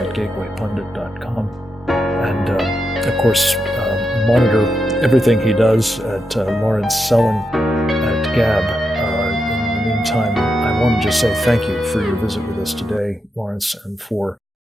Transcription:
Already playing: F#1 F#2 D#4 F4 A4 C5
1.88 F#1 F#2 C#4 F4 A#4 C#5
2.60 F5
2.96 C#5
3.67 C#5
4.35 F#1 F#2 D#4 F4 A4 C5
6.48 D#5
6.83 G5
7.19 A5
7.53 D#2 D#3 D#4 F#4 A#4 C#5
7.90 C#5
8.25 D#5
8.96 F5
10.35 D#2 D#3 D#4 F#4 G#4 B4 F#5
11.07 D#5
11.43 B4

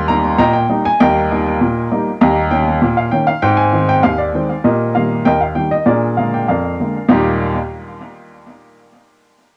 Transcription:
Already playing: D#2 C6
0.08 G3 A#3 D#4 A#5
0.38 A#2 D#5 G5 A#5
0.53 G5
0.69 G3 A#3 D#4
0.85 G#5
1.00 D#2 G3 A#4 D#5 G5
1.31 G3 A#3 D#4
1.61 A#2
1.91 G3 A#3 D#4
2.21 D#2 G3 D#5 G5 A#5
2.51 D#3 A#3 C#4 G5
2.82 A#2
2.97 F5
3.12 D#3 A#3 C#4 G5
3.27 F5
3.42 G#2 C4 G5
3.57 G#5
3.73 D#3 G#3 C4
3.89 G5
4.03 D#2 F5
4.18 D5
4.35 D#3 G#3 C4
4.64 A#2 G4 A#4 D#5
4.95 D#3 G3 A#3 F5
5.25 D#2 A#4 D#5 G5
5.41 F5
5.55 D#3 G3 A#3 G5
5.71 D#5
5.86 A#2 D4 G#4 A#4 D5
6.17 D3 G#3 A#3 F5
6.34 G5
6.48 F2 A#4 D5 F5
6.80 D3 G#3 A#3
7.09 D#2 A#2 G3 A#3 D#4 G4 D#5

